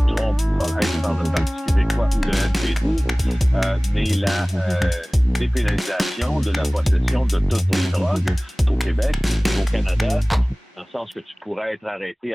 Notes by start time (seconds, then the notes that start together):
Already playing: A1 D4
0.17 finger snap, closed hi-hat
0.39 G#1 E4, closed hi-hat
0.60 E2, closed hi-hat
0.64 closed hi-hat
0.68 closed hi-hat
0.82 C#4, snare, closed hi-hat
1.04 closed hi-hat
1.25 closed hi-hat
1.37 finger snap, kick
1.47 open hi-hat
1.58 closed hi-hat
1.68 A1, kick, closed hi-hat
1.90 finger snap, closed hi-hat
2.12 closed hi-hat
2.23 finger snap
2.33 A1, snare, closed hi-hat, open hi-hat
2.40 closed hi-hat
2.55 snare, closed hi-hat
2.76 finger snap, closed hi-hat
2.98 B1, closed hi-hat
3.09 finger snap
3.19 kick, open hi-hat
3.31 closed hi-hat
3.41 B1, kick, closed hi-hat
3.63 finger snap, closed hi-hat
3.84 closed hi-hat
4.06 F#2, closed hi-hat
4.09 closed hi-hat
4.13 closed hi-hat
4.27 snare, closed hi-hat
4.49 closed hi-hat
4.70 closed hi-hat
4.82 finger snap, kick
4.92 closed hi-hat
5.03 closed hi-hat
5.13 B1, kick, closed hi-hat
5.35 finger snap, closed hi-hat
5.57 A#1, closed hi-hat
5.68 finger snap
5.78 snare, closed hi-hat
5.82 closed hi-hat
5.85 closed hi-hat
6.00 snare, closed hi-hat
6.21 D2, finger snap, closed hi-hat
6.43 closed hi-hat
6.54 finger snap
6.65 closed hi-hat
6.76 closed hi-hat
6.86 B1, kick, closed hi-hat
7.08 finger snap, closed hi-hat
7.30 closed hi-hat
7.51 F#2, closed hi-hat
7.55 closed hi-hat
7.58 closed hi-hat
7.73 snare, closed hi-hat
7.95 closed hi-hat
8.16 closed hi-hat
8.27 finger snap, kick
8.38 closed hi-hat
8.49 closed hi-hat
8.59 B1, kick, closed hi-hat
8.81 finger snap, closed hi-hat
9.02 closed hi-hat
9.14 finger snap
9.24 A1, snare, closed hi-hat
9.28 closed hi-hat
9.31 closed hi-hat
9.45 snare, closed hi-hat
9.67 finger snap, closed hi-hat
9.88 A1, closed hi-hat
10.00 finger snap
10.10 closed hi-hat
10.22 closed hi-hat
10.32 B1, kick, clap